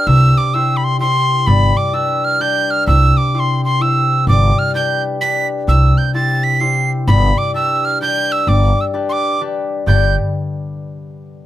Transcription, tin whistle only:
0.07 0.39 E6 loud
0.38 0.55 D6 loud
0.54 0.78 E6 loud
0.77 0.85 B5 medium
0.84 1.00 C6 medium
1.00 1.48 C6 loud
1.47 1.79 B5 loud
1.77 1.95 D6 medium
1.94 2.26 E6 loud
2.25 2.43 F6 loud
2.41 2.72 G6 loud
2.71 2.87 F6 loud
2.87 3.19 E6 loud
3.17 3.35 D6 loud
3.35 3.40 D6 medium
3.39 3.64 C6 medium
3.65 3.83 C6 medium
3.82 4.28 E6 loud
4.28 4.60 D6 loud
4.59 4.75 F6 medium
4.75 5.03 G6 medium
5.21 5.47 B6 loud
5.69 5.99 E6 loud
5.98 6.14 G6 medium
6.14 6.45 A6 loud
6.44 6.62 B6 loud
6.60 6.91 C7 loud
7.08 7.39 B5 loud
7.38 7.54 D6 loud
7.55 7.86 E6 loud
7.85 8.01 F6 loud
8.02 8.34 G6 loud
8.32 8.50 E6 loud
8.49 8.81 D6 loud
8.81 8.83 E6 medium
9.09 9.13 C6 medium
9.09 9.42 D6 loud
9.87 10.15 G6 medium

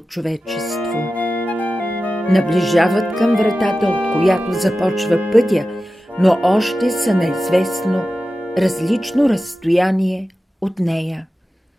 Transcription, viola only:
0.46 1.09 F4 medium
1.14 1.78 F4 medium
1.79 2.44 F4 soft
2.45 3.14 F4 medium
3.12 3.80 G4 medium
3.81 4.54 G4 medium
4.52 5.85 G#4 medium
6.09 9.41 F4 medium

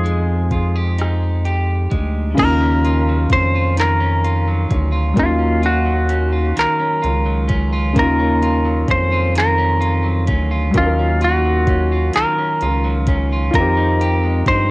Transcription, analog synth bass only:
0.00 1.88 F2 medium
1.93 2.35 D2 medium
2.39 3.27 D#2 loud
3.31 4.66 F2 medium
4.72 5.13 D2 loud
5.18 6.53 D#2 loud
6.58 6.67 C#2 soft
7.04 7.98 C#2 loud
7.97 8.85 D#2 medium
8.89 10.31 F2 loud
10.29 10.71 D2 medium
10.75 12.11 D#2 medium
12.16 12.25 C#2 soft
12.62 13.51 C#2 loud
13.55 14.43 F2 loud
14.47 14.70 G2 medium

